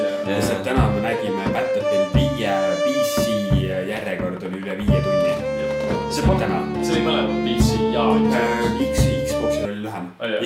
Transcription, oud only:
0.00 0.24 D4 medium
0.25 0.42 D4 medium
0.76 1.12 C4 medium
1.12 1.25 A#3 medium
1.26 1.47 A#3 medium
1.46 1.80 C4 medium
1.80 2.13 D4 medium
2.14 4.15 D4 medium
4.88 5.30 D4 medium
5.31 5.38 D4 medium
5.39 5.92 C4 medium
5.89 6.25 A#3 medium
6.23 6.74 F#3 medium
6.74 7.63 F3 medium
7.61 7.68 A3 medium
7.68 7.74 A#3 medium
7.74 8.10 A3 medium
8.10 8.24 A#3 medium
8.25 8.82 A#3 medium
8.80 9.29 C4 medium
9.30 9.65 D4 medium

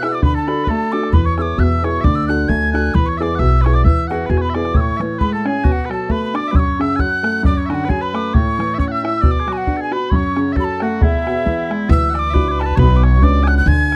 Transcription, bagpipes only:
0.01 0.08 E5 medium
0.08 0.12 F#5 medium
0.12 0.23 D5 medium
0.23 0.34 B4 medium
0.34 0.64 A4 medium
0.64 0.68 B4 medium
0.68 1.14 A4 medium
1.14 1.26 B4 medium
1.26 1.60 C#5 medium
1.60 1.84 E5 medium
1.84 2.01 C#5 medium
2.01 2.29 D5 medium
2.01 2.04 E5 medium
2.29 2.49 F#5 medium
2.49 2.95 G#5 medium
2.95 3.09 B4 medium
3.09 3.17 C#5 medium
3.17 3.35 D5 medium
3.17 3.21 E5 medium
3.35 3.61 E5 medium
3.35 3.39 F#5 medium
3.61 3.65 B4 medium
3.65 3.75 C#5 medium
3.75 3.84 D5 medium
3.84 4.07 E5 medium
4.07 4.26 F#4 medium
4.07 4.11 F#5 medium
4.26 4.37 G#4 medium
4.26 4.30 B4 medium
4.37 4.42 C#5 medium
4.42 4.50 B4 medium
4.50 4.54 E5 medium
4.54 4.74 D5 medium
4.74 4.97 C#5 medium
4.97 5.19 C#5 medium
4.97 5.00 E5 medium
5.19 5.33 B4 medium
5.33 5.46 A4 medium
5.46 5.64 G#4 medium
5.64 5.85 F#4 medium
5.85 5.90 B4 medium
5.90 6.11 A4 medium
6.11 6.35 B4 medium
6.35 6.48 D5 medium
6.48 6.56 B4 medium
6.48 6.51 E5 medium
6.56 6.81 C#5 medium
6.81 6.96 E5 medium
6.96 7.46 F#5 loud
6.96 7.00 G#5 loud
7.46 7.57 D5 medium
7.57 7.66 C#5 medium
7.66 7.85 F#4 medium
7.66 7.69 E5 medium
7.85 7.89 B4 medium
7.89 8.01 G#4 medium
8.01 8.34 B4 medium
8.34 8.74 C#5 medium
8.74 8.78 E5 medium
8.78 8.88 C#5 medium
8.88 9.02 E5 medium
8.88 8.92 F#5 medium
9.02 9.21 E5 medium
9.21 9.40 D5 medium
9.40 9.48 G#4 medium
9.48 9.77 F#4 medium
9.77 9.92 G#4 medium
9.77 9.81 A4 medium
9.92 10.11 B4 medium
10.11 10.52 C#5 medium
10.52 10.82 A4 medium
10.52 10.56 E5 medium
10.82 11.02 F#4 medium
11.02 11.90 E4 medium
11.90 12.10 E5 medium
12.10 12.30 D5 medium
12.10 12.14 F#5 medium
12.30 12.48 B4 medium
12.30 12.34 E5 medium
12.48 12.63 B4 medium
12.48 12.51 C#5 medium
12.63 12.64 A4 medium
12.63 12.76 B4 medium
12.76 13.04 B4 loud
12.76 12.79 C#5 loud
13.04 13.23 C#5 medium
13.23 13.44 D5 loud
13.44 13.48 G#5 loud
13.48 13.58 F#5 loud
13.58 13.67 F#5 medium
13.67 13.95 G#5 medium

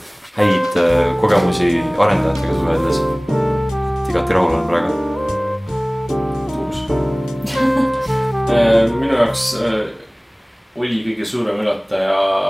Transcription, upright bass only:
0.88 1.91 C2 medium
1.94 muted upright bass stroke soft
2.09 3.25 C2 medium
3.28 4.30 C2 medium
4.34 4.47 G2 medium
4.49 5.24 D2 medium
5.28 5.65 G2 medium
5.67 6.69 C2 medium
6.73 6.87 B1 medium
6.88 8.03 C2 medium
8.06 9.22 C2 medium
9.25 10.41 C2 medium

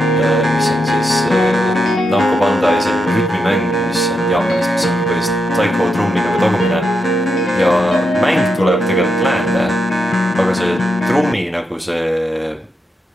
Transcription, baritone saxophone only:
0.00 0.18 A#2 loud
0.22 0.40 A#2 loud
0.43 0.61 A#2 loud
0.65 0.83 A#2 medium
0.87 1.05 A#2 medium
1.09 1.27 A#2 medium
1.30 1.49 A#2 loud
1.53 1.71 A#2 loud
1.75 1.93 A#2 loud
2.18 2.37 G#2 loud
2.41 2.59 G#2 medium
2.62 2.81 G#2 medium
2.84 3.03 G#2 loud
3.06 3.25 A#2 loud
3.28 3.47 A#2 medium
3.50 3.69 A#2 medium
3.73 3.91 A#2 medium
3.95 4.13 A#2 medium
4.17 4.35 A#2 medium
4.39 4.57 A#2 medium
4.61 4.79 A#2 loud
4.83 5.01 A#2 medium
5.05 5.23 A#2 medium
5.27 5.45 A#2 medium
5.50 5.68 A#2 loud
5.72 5.90 A#2 medium
5.94 6.12 A#2 medium
6.16 6.34 A#2 medium
6.37 6.73 A#2 medium
6.81 7.00 A#2 medium
7.04 7.22 A#2 medium
7.25 7.44 A#2 medium
7.47 7.66 A#2 loud
7.70 7.88 A#2 medium
7.92 8.10 A#2 medium
8.14 8.32 A#2 medium
8.36 8.54 A#2 loud
8.80 8.98 A#2 medium
9.02 9.20 A#2 medium
9.24 9.42 A#2 medium
9.46 9.64 A#2 medium
9.69 9.86 A#2 loud
9.91 10.09 A#2 loud
10.13 10.31 A#2 loud
10.35 10.53 A#2 loud
10.57 10.75 A#2 medium
10.79 10.97 A#2 medium
11.01 11.19 A#2 loud
11.23 11.33 A#2 medium

